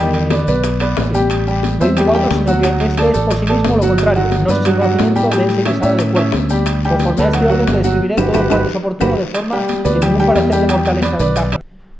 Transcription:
Already playing: E2 G3 G5
0.00 G4
0.14 high bongo, high conga, high timbale, maracas
0.30 B3 B4 D5, high bongo, high conga, high timbale, short guiro, claves, maracas
0.47 B1 B3 B4 D5, high conga, short guiro, maracas
0.64 high bongo, high conga, high timbale, long guiro, maracas
0.80 B3 B4 D5, high bongo, high conga, high timbale, claves, maracas
0.97 A1, high bongo, low bongo, high conga, high timbale, low timbale, short guiro, maracas
1.14 G3 G4 G5, high bongo, high conga, short guiro, maracas
1.30 high bongo, high timbale, long guiro, claves, maracas
1.47 G3 G4 G5, high conga, maracas
1.63 high bongo, high conga, high timbale, short guiro, maracas
1.80 E2 C4 C5 E5, high conga, short guiro, maracas
1.97 G3 G4 G5, high bongo, high conga, high timbale, long guiro, claves, maracas
2.14 G3 G4 G5, high conga, maracas
2.31 D2, high bongo, low bongo, high conga, high timbale, short guiro, maracas
2.47 F#3 F#4 F#5, high conga, short guiro, maracas
2.63 F#3 F#4 F#5, high bongo, high conga, high timbale, long guiro, claves, maracas
2.80 high bongo, high timbale, maracas
2.97 A3 A4 D5, high bongo, high conga, high timbale, short guiro, claves, maracas
3.14 A1 A3 A4 D5, high conga, short guiro, maracas
3.30 high bongo, high conga, high timbale, long guiro, maracas
3.47 A3 A4 D5, high bongo, high timbale, claves, maracas
3.64 G1, high bongo, low bongo, high conga, high timbale, short guiro, maracas
3.81 F#3 F#4 F#5, high bongo, high conga, short guiro, maracas
3.98 high bongo, high timbale, long guiro, claves, maracas
4.15 F#3 F#4 F#5, maracas
4.31 high bongo, high conga, high timbale, short guiro, maracas
4.48 G2 B3 B4 D5, high conga, short guiro, maracas
4.65 F#3 F#4 F#5, high bongo, high conga, high timbale, long guiro, claves, maracas
4.82 F#3 F#4 F#5, high conga, maracas
4.98 A2, high bongo, low bongo, high conga, high timbale, low timbale, short guiro, maracas
5.16 G3 G4 G5, high conga, short guiro, maracas
5.31 G3 G4 G5, high bongo, high conga, high timbale, long guiro, claves, maracas
5.49 high bongo, high conga, high timbale, maracas
5.65 C#4 C#5 E5, high bongo, high conga, high timbale, short guiro, claves, maracas
5.82 A2 C#4 C#5 E5, short guiro, maracas
5.99 high bongo, high conga, high timbale, long guiro, maracas
6.15 C#4 C#5 E5, high bongo, high conga, high timbale, claves, maracas
6.32 D2, high bongo, low bongo, high conga, high timbale, short guiro, maracas
6.49 G3 G4 G5, high bongo, high conga, short guiro, maracas
6.66 high bongo, high timbale, long guiro, claves, maracas
6.84 G3 G4 G5, high conga, maracas
6.99 high bongo, high conga, high timbale, short guiro, maracas
7.17 D2 A3 A4 B4, high conga, short guiro, maracas
7.33 F#3 F#4 F#5, high bongo, high conga, high timbale, long guiro, claves, maracas
7.50 F#3 F#4 F#5, high conga, maracas
7.67 G1, high bongo, low bongo, high conga, high timbale, low timbale, short guiro, maracas
7.84 F#3 F#4 F#5, high conga, short guiro, maracas
8.17 G1 F#4 G4 B4, low bongo, low conga, high timbale, long guiro, claves, maracas
8.34 G1 F#4 G4 B4, low bongo, low conga, high timbale, long guiro, claves, maracas
8.50 G1 F#4 G4 B4, low bongo, low conga, high timbale, long guiro, claves, maracas
9.00 G1 F#4 G4 B4, low bongo, low conga, high timbale, long guiro, claves, maracas
9.34 high conga, high timbale, long guiro, claves, maracas
9.52 G3 G4 G5, high conga, maracas
9.68 high conga, high timbale, short guiro, maracas
9.84 D2 B3 B4 D5, high conga, short guiro, maracas
10.02 G3 G4 G5, high conga, low conga, high timbale, long guiro, claves, maracas
10.19 G3 G4 G5, high conga, low conga, maracas
10.35 E2, high conga, high timbale, low timbale, short guiro, maracas
10.52 G3 G4 G5, high conga, short guiro, maracas
10.68 G3 G4 G5, high conga, high timbale, long guiro, claves, maracas
10.85 high conga, high timbale, maracas
11.02 B3 B4 D5, high conga, high timbale, short guiro, claves, maracas
11.19 B1 B3 B4 D5, high conga, short guiro, maracas
11.36 high conga, high timbale, long guiro, maracas
11.52 B3 B4 D5, high conga, high timbale, claves, maracas

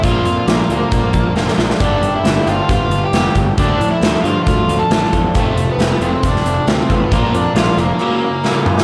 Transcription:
0.03 A#1 A#2 D3 F3 A#3 D4 F4, kick, closed hi-hat
0.25 F2 A#2 F3, closed hi-hat
0.47 A#1 A#2 D3 F3 A#3 D4 F4, snare, closed hi-hat
0.70 D2 A#2 F3 A#3 D4 F4, closed hi-hat
0.91 A#1 A#2 D3 F3 A#3 D4 F4, kick, closed hi-hat
1.13 A#1 A#2 F3, kick, closed hi-hat
1.35 F1 A#2 D3 F3 A#3 D4 F4, snare
1.48 snare
1.57 A#1 A#2 F3 A#3 D4 F4, snare
1.70 snare
1.79 G1 G2 D3 G3 B3 D4 G4, kick, closed hi-hat
2.02 G1 G2 D3, closed hi-hat
2.16 E4
2.24 G1 G2 D3 G3 B3 D4 G4, snare, closed hi-hat
2.46 G1 G2 D3 G3 B3 D4 F4 G4, closed hi-hat
2.69 G1 G2 D3 G3 B3 D4 F4 G4, kick, closed hi-hat
2.90 G1 G2 D3, closed hi-hat
3.04 G4
3.13 F1 G2 D3 G3 B3 D4 G4, snare, closed hi-hat
3.35 G1 G2 D3 G3 B3 D4 G4, kick, closed hi-hat
3.58 D2 D3 F3 A3 D4, kick, closed hi-hat
3.79 A2 D3 F3, closed hi-hat
3.91 E4
4.01 D2 D3 F3 A3 D4 F4, snare, closed hi-hat
4.24 G2 D3 F3 A3 D4 F4, closed hi-hat
4.43 D2 D3 F3 F4, kick, closed hi-hat
4.47 A3 D4 F4
4.68 D2 D3 F3, closed hi-hat
4.79 A4
4.90 A1 D3 F3 A3 D4 F4, snare, closed hi-hat
5.12 E2 D3 F3 A3 D4 F4, kick, closed hi-hat
5.34 F1 F2 C3 F3 A3 F4, kick, closed hi-hat
5.56 F1 F2 C3, closed hi-hat
5.71 B3
5.78 F1 F2 C3 F3 A3 C4 F4, snare, closed hi-hat
6.00 F1 F2 C3 F3 A3 C4 F4, closed hi-hat
6.23 F1 F2 C3 F3 A3 C4 D4 F4, kick, closed hi-hat
6.36 snare
6.44 F1 F2 C3, closed hi-hat
6.67 D2 F2 C3 F3 A3 C4 F4, snare, closed hi-hat
6.90 A1 F2 C3 F3 A3 B3 C4 F4, kick, closed hi-hat
7.11 A#1 A#2 D3 F3 A#3 D4 F4, kick, closed hi-hat
7.33 F2 A#2 F3 D4, closed hi-hat
7.55 A#1 A#2 D3 F3 A#3 D4 F4, snare, closed hi-hat
7.77 F1 A#2 F3 A#3 D4 F4, closed hi-hat
7.99 F#2 C#3 F#3 A#3 C#4 E4
8.22 F#2 C#3
8.44 F#2 C#3 F#3 A#3 C#4 E4, snare
8.66 F#2 C#3 A#3 C#4 E4, mid tom
8.78 snare

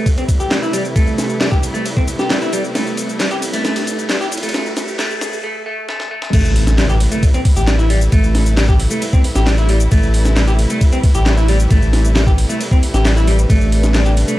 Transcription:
Already playing: C3 G3 A3 E4 B4, riser
0.06 kick, ride, shaker
0.18 C4, ride, shaker
0.29 kick, ride, shaker
0.40 A1 G4, shaker
0.51 G3, snare, clap, ride, shaker
0.62 E4, shaker
0.73 G3, ride, shaker
0.85 shaker
0.96 A1 A3, kick, ride, shaker
1.07 A1, shaker
1.18 snare, ride, shaker
1.30 shaker
1.41 G3, snare, clap, open hi-hat, shaker
1.51 G4, kick, shaker
1.63 ride, shaker
1.74 A3, shaker
1.86 ride, shaker
1.97 C4, kick, shaker
2.08 ride, shaker
2.19 A1 G4, snare, shaker
2.30 G3, snare, clap, ride, shaker
2.42 E4, shaker
2.53 G3, ride, shaker
2.64 shaker
2.75 A1 A3, snare, ride, shaker
2.86 A1, shaker
2.97 ride, shaker
3.09 shaker
3.20 G3, snare, clap, ride, shaker
3.31 G4, ride, shaker
3.42 ride, shaker
3.53 A3, ride, shaker
3.65 A3, snare, ride, shaker
3.76 ride, shaker
3.87 ride, shaker
3.98 A1, shaker
4.09 G3, snare, clap, ride, shaker
4.21 G4, shaker
4.32 ride, shaker
4.37 ride
4.43 A3, ride, shaker
4.49 ride
4.54 A3, snare, ride, shaker
4.66 A1, shaker
4.77 snare, ride, shaker
4.88 shaker
4.99 A3, snare, clap, open hi-hat, shaker
5.11 shaker
5.21 snare, ride, shaker
5.33 shaker
5.44 A3, swell
5.66 A3
5.89 A3, snare
6.00 snare
6.11 A3
6.22 snare
6.33 A1 C3 G3 A3 E4 B4, kick, crash, ride, impact, shaker
6.45 A1, shaker
6.56 open hi-hat, ride
6.67 snare, shaker
6.78 G3, snare, clap, ride, shaker
6.89 G4, ride, shaker
7.00 open hi-hat, ride
7.12 A3, ride, shaker
7.23 kick, ride, shaker
7.34 C4, ride, shaker
7.45 kick, open hi-hat, ride
7.56 A1 G4, shaker
7.67 G3, snare, clap, ride, shaker
7.79 E4, shaker
7.90 G3, open hi-hat, ride
8.01 shaker
8.12 A1 A3, kick, ride, shaker
8.24 A1, shaker
8.35 snare, open hi-hat, ride
8.46 shaker
8.57 G3, snare, clap, open hi-hat, shaker
8.69 G4, kick, shaker
8.80 open hi-hat, ride
8.91 A3, shaker
9.02 ride, shaker
9.13 C4, kick, shaker
9.24 open hi-hat, ride
9.36 A1 G4, snare, shaker
9.47 G3, snare, clap, open hi-hat, ride, shaker
9.58 E4, shaker
9.69 G3, open hi-hat, ride
9.80 shaker
9.91 A1 A3, kick, ride, shaker
10.03 A1, shaker
10.14 open hi-hat, ride
10.25 snare, shaker
10.36 G3, snare, clap, ride, shaker
10.48 G4, ride, shaker
10.59 open hi-hat, ride
10.70 A3, ride, shaker
10.81 kick, ride, shaker
10.92 C4, ride, shaker
11.03 kick, open hi-hat, ride
11.15 A1 G4, shaker
11.26 G3, snare, clap, ride, shaker
11.37 E4, shaker
11.48 G3, open hi-hat, ride
11.60 shaker
11.71 A1 A3, kick, ride, shaker
11.82 A1, shaker
11.93 snare, open hi-hat, ride
12.05 shaker
12.16 G3, snare, clap, open hi-hat, shaker
12.27 G4, kick, shaker
12.38 open hi-hat, ride
12.49 A3, shaker
12.61 ride, shaker
12.71 C4, kick, shaker
12.83 open hi-hat, ride
12.94 A1 G4, snare, shaker
13.05 G3, snare, clap, open hi-hat, ride, shaker
13.17 E4, shaker
13.28 G3, open hi-hat, ride
13.39 shaker
13.50 A1 A3 D4, kick, ride, shaker
13.61 A1, shaker
13.72 open hi-hat, ride
13.83 snare, shaker
13.94 G3, snare, clap, ride, shaker
14.06 G4, ride, shaker
14.17 open hi-hat, ride
14.28 A3, ride, shaker

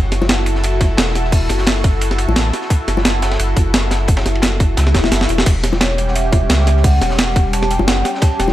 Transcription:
Already playing: F#1 E4 F#4 A4
0.12 snare, closed hi-hat, ride
0.21 snare, high bongo
0.29 snare, closed hi-hat, ride
0.46 closed hi-hat, ride
0.55 snare
0.64 closed hi-hat, ride
0.81 kick, closed hi-hat, ride, high bongo
0.97 E1, snare, closed hi-hat, ride
1.07 snare
1.15 snare, closed hi-hat, ride
1.24 snare
1.32 kick, closed hi-hat, open hi-hat
1.49 F#1, snare, closed hi-hat, ride
1.58 snare
1.66 snare, closed hi-hat, ride
1.84 kick, closed hi-hat, ride
2.01 closed hi-hat, ride
2.11 snare
2.18 closed hi-hat, ride
2.28 A1, high bongo
2.36 snare, closed hi-hat, ride
2.53 snare, closed hi-hat, ride
2.61 snare
2.70 kick, closed hi-hat, ride
2.88 F#1, snare, closed hi-hat, ride
2.97 snare, high bongo
3.05 snare, closed hi-hat, ride
3.22 snare, closed hi-hat, ride
3.31 snare, ride
3.39 F#1, closed hi-hat, ride
3.56 F#1, kick, closed hi-hat, ride, high bongo
3.74 snare, closed hi-hat, ride
3.91 snare, closed hi-hat, ride
4.08 kick, closed hi-hat, ride
4.17 snare, ride
4.26 F#1, snare, closed hi-hat
4.35 ride
4.42 snare, closed hi-hat, ride
4.60 kick, closed hi-hat, ride
4.77 C#2, snare, closed hi-hat, ride, swell
4.87 snare
4.94 E1, kick, snare, closed hi-hat, ride
5.04 snare, high bongo
5.11 F#1, snare, closed hi-hat, ride
5.21 snare
5.29 E1, closed hi-hat, ride
5.38 snare
5.46 E1 G3 C#4 G4, kick, closed hi-hat, crash, ride
5.63 snare, closed hi-hat, ride
5.72 snare, high bongo
5.81 C#5, snare, closed hi-hat, ride
5.98 closed hi-hat, ride
6.08 F#5, snare
6.15 E5, closed hi-hat, ride
6.32 kick, closed hi-hat, ride, high bongo
6.50 C#2, snare, closed hi-hat, ride
6.60 snare
6.67 snare, closed hi-hat, ride
6.77 snare
6.84 F#5, kick, closed hi-hat, open hi-hat
7.02 E1, snare, closed hi-hat, ride
7.10 snare
7.18 snare, closed hi-hat, ride
7.36 kick, closed hi-hat, ride
7.53 A5, closed hi-hat, ride
7.63 snare
7.71 G5, closed hi-hat, ride
7.79 F#1, high bongo
7.88 F#5, snare, closed hi-hat, ride
8.05 G5, snare, closed hi-hat, ride
8.15 snare
8.22 A5, kick, closed hi-hat, ride
8.39 E1 G5, snare, closed hi-hat, ride
8.48 snare, high bongo

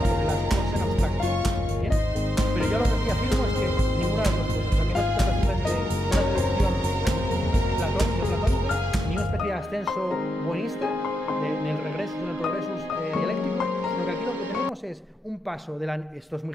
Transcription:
Already playing: F#3 G#3 A#3 C4 C#4 D#4 G#4 A#4 C5 C#5 D#5 A#5
0.02 F#1 F4 F5, kick, closed hi-hat
0.28 F#1, closed hi-hat
0.51 F#1, kick, snare, clap, closed hi-hat
0.74 F#1 F#3 G#3 A#3, closed hi-hat, floor tom
0.98 F#1, kick, closed hi-hat
1.20 F#1 F4 C#5 F5 C#6, closed hi-hat
1.45 F#1, kick, snare, clap, closed hi-hat
1.57 floor tom
1.69 G1, closed hi-hat
1.80 floor tom
1.90 G#1 G#3 C4 D#4 C5 D#5 C6, kick, closed hi-hat
2.15 G#1 D#3 G#3 C4, closed hi-hat
2.37 G#1 C4 C5, kick, snare, clap, closed hi-hat
2.40 clap
2.60 G#1 A#3 A#4, closed hi-hat, floor tom
2.85 G#1, kick, closed hi-hat
3.09 G#1, closed hi-hat, floor tom
3.31 G#1 D#3 G#3 C4 G#4, kick, snare, clap, closed hi-hat
3.44 floor tom
3.54 G1 C4 C5, closed hi-hat
3.67 floor tom
3.77 G#1 C4 F4 C5, kick, closed hi-hat
4.01 G#1 D#3 G#3 C4, closed hi-hat
4.25 G#1, kick, snare, clap, closed hi-hat
4.27 clap
4.49 G#1, closed hi-hat, floor tom
4.72 G#1, kick, closed hi-hat
4.95 G#1 F4 G#4 F5 G#5, closed hi-hat
5.19 G#1 D#3 G#3 C4, kick, snare, clap, closed hi-hat
5.31 floor tom
5.42 F#1 F#3 F#4 G#4 A#4 A#5, kick, closed hi-hat
5.54 floor tom
5.65 F#3 G#3 A#3 D#4 D#5, closed hi-hat
5.90 F#1, closed hi-hat
6.11 F#1 C#4 C#5, kick, snare, clap, closed hi-hat
6.35 F#1 C4 C5, closed hi-hat, floor tom
6.58 F#1 C#4 C#5, kick, closed hi-hat
6.84 F#1, closed hi-hat
7.05 F#1 C4 C5, kick, snare, clap, closed hi-hat
7.19 floor tom
7.30 F1 F#3 G#3 A#3, closed hi-hat
7.43 floor tom
7.52 F#1 A#3 A#4, kick, closed hi-hat
7.78 F#1, closed hi-hat
8.00 F#1, kick, snare, clap, closed hi-hat
8.02 clap
8.22 F#1 G#3 G#4, closed hi-hat, floor tom
8.47 F#1, kick, closed hi-hat
8.69 F#1 G#4 F5 G#5 F6, closed hi-hat
8.94 F#1, kick, snare, clap, closed hi-hat
9.06 floor tom
9.17 G1 F5 F6, closed hi-hat
9.29 floor tom
9.40 C4 D#4 G#4 D#5 D#6
9.87 C5 C6
10.10 D#3 G#3 C4 A#4 A#5
10.82 G#4 G#5
11.05 C5 C6
11.28 D#3 G#3 C4 C5 C6
12.44 D#5 D#6
12.90 F#3 C#4 A#4 D#5 D#6
13.13 F#3 G#3 A#3 C#5 C#6
13.60 C5 C6
13.84 A#4 A#5
14.55 C#5 C#6

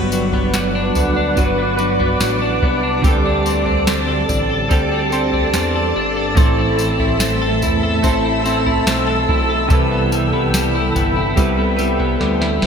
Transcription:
Already playing: G1 F#3 G3 B3 D4 F#4 B4 D5 F#5 D6
0.12 F#3, tambourine
0.33 B3, floor tom
0.54 F#3, snare, tambourine
0.75 D4
0.95 D2 B3, floor tom, tambourine
1.17 D4
1.36 G1 F#3 B3 D4 F#4, kick, tambourine
1.40 B4
1.58 B3
1.77 F#3 D4 F#4 B4, tambourine
2.00 B3, floor tom
2.20 A1 F#3, snare, tambourine
2.42 D4
2.62 C2 B3, kick
2.83 D4
3.02 D2 D3 G3 C4 A4 A5, kick, floor tom, tambourine
3.07 G4 A4
3.26 D4
3.46 C4, tambourine
3.66 D4, floor tom
3.87 C4, snare, tambourine
4.08 A4
4.29 A1 D4, floor tom, tambourine
4.50 A4
4.69 D2 G3 C4 G4 A4, kick, tambourine
4.92 D4
5.10 C4 G4 A4, tambourine
5.14 C4
5.33 D4, floor tom
5.53 E2 C4, snare, tambourine
5.75 A4
5.96 G1 D4
6.17 A4
6.35 A1 A2 E3 A3 C4 E5 E6, kick, floor tom, tambourine
6.40 E4 A4
6.59 E4
6.79 C4, tambourine
7.00 E4, floor tom
7.20 C4, snare, tambourine
7.42 A4
7.62 E2 E4, floor tom, tambourine
7.83 A4
8.03 A1 A3 C4 E4, kick, tambourine
8.07 A4
8.25 E4
8.44 A3 C4 E4 A4, tambourine
8.66 E4, floor tom
8.87 B1 C4, snare, tambourine
9.07 A4
9.29 B1 E4, kick
9.50 A4
9.68 C2 C3 E3 G3 G5 B5, kick, floor tom, tambourine
9.72 C4 E4 B4
9.91 B3
10.12 G3, tambourine
10.33 B3, floor tom
10.54 G3, snare, tambourine
10.75 E4
10.95 G1 B3, floor tom, tambourine
11.17 E4
11.36 C2 G3 C4 E4 B4, kick, floor tom, tambourine
11.58 B3
11.77 G3 C4 E4 B4, tambourine
11.81 G3
12.00 B3, floor tom
12.20 D2 G3, snare
12.41 E4, snare
12.62 F#1 B3, snare

